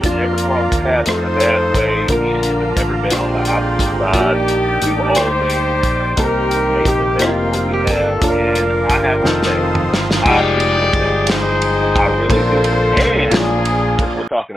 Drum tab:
CC |------------|------------|------------|------------|
RD |------------|------------|------------|------------|
HH |x-x-x-x-x-x-|x-x-x-x-x-x-|x-x-x-x-x-x-|x-x-x-x-x-x-|
SD |------r-----|------r-----|------r-----|------r-----|
T2 |------------|------------|------------|------------|
BD |o---o-----o-|o---o-----o-|o---------o-|o---o-----o-|

CC |------------|x-----------|------------|
RD |------------|--x-x-x-x-x-|x-x-x-x-x-x-|
HH |x-x-x-------|------------|------------|
SD |----r-oo--oo|------o-----|----o-o-----|
T2 |---------o--|------------|------------|
BD |o---o-------|o---o-----o-|o---o-----o-|